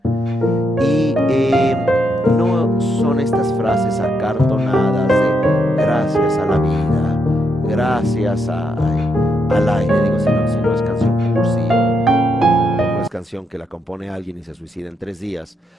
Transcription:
<<
  \new Staff \with { instrumentName = "Grand piano" } { \time 3/4 \key bes \dorian \tempo 4 = 83 << { r2. | r4. g''8 f''8 ees''8 | r2. | r2. |
r2. | r2. | } \\ { r8 bes'8 des''8 ees''8 f''8 c''8 | bes'2 r4 | r8 g'8 c''8 des''8 ees''8 aes'8 | g'2 r4 |
r8 aes'8 c''8 des''8 ees''8 bes'8 | r8 des''8 f''8 g''8 aes''8 ees''8 | } >> }
  \new Staff \with { instrumentName = "Grand piano" } { \clef bass \time 3/4 \key bes \dorian bes,8 f8 bes8 des'8 f4 | bes,8 g8 bes8 g'8 g4 | c8 g8 ees'8 ees8 ees'4 | ees,8 bes,8 ees8 g8 bes,4 |
ees,8 bes,8 ees8 aes8 bes,4 | bes,8 f8 bes8 des'8 f4 | }
>>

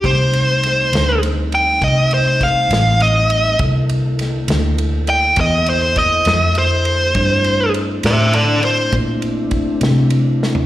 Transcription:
<<
  \new Staff \with { instrumentName = "Lead electric guitar" } { \time 12/8 \key c \mixolydian \tempo 4. = 67 c''2 r8 g''8 ees''8 c''8 f''4 ees''4 | r2 r8 g''8 ees''8 c''8 ees''4 c''4~ | c''4 r8 <c'' e''>8 <a' d''>8 c''8 r2. | }
  \new Staff \with { instrumentName = "Tonewheel organ" } { \time 12/8 \key c \mixolydian <g a c' ees'>1. | <d bes e' a'>1. | <a c' d' e'>1. | }
  \new Staff \with { instrumentName = "Fingered electric bass" } { \clef bass \time 12/8 \key c \mixolydian c,4. d,4. c,4. a,,4. | c,4. d,4. e,4. f,4. | g,4. a,4. bes,4. c4. | }
  \new DrumStaff \with { instrumentName = "Drums" } \drummode { \time 12/8 <bd cymr>8 cymr8 <cymr sn>8 <cymr sn>8 cymr8 cymr8 <bd cymr>8 cymr8 <bd cymr sn>8 <cymr sn>8 cymr8 cymr8 | <bd cymr>8 cymr8 <cymr sn>8 <cymr sn>8 cymr8 cymr8 <bd cymr>8 cymr8 <bd cymr sn>8 <cymr sn>8 cymr8 cymr8 | <bd cymr>8 cymr8 cymr8 <cymr sn>8 cymr8 cymr8 <bd cymr>8 cymr8 <bd cymr>8 <cymr sn>8 cymr8 sn16 tomfh16 | }
>>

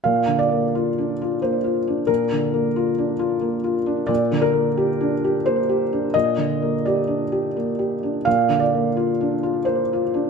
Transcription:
\new Staff \with { instrumentName = "Felt piano" } { \time 3/4 \key bes \major \tempo 4 = 87 << { f''8 d''4. c''4 | bes'2~ bes'8 r8 | d''8 bes'4. c''4 | ees''4 d''4 r4 |
f''8 d''4. c''4 | } \\ { \tuplet 3/2 { bes,8 d8 bes8 f'8 d'8 f'8 bes8 f'8 d'8 } | \tuplet 3/2 { bes,8 d8 bes8 f'8 d'8 f'8 bes8 f'8 d'8 } | \tuplet 3/2 { bes,8 d8 bes8 g'8 d'8 g'8 bes8 g'8 d'8 } | \tuplet 3/2 { bes,8 d8 bes8 g'8 d'8 g'8 bes8 g'8 d'8 } |
\tuplet 3/2 { bes,8 d8 bes8 f'8 d'8 f'8 bes8 f'8 d'8 } | } >> }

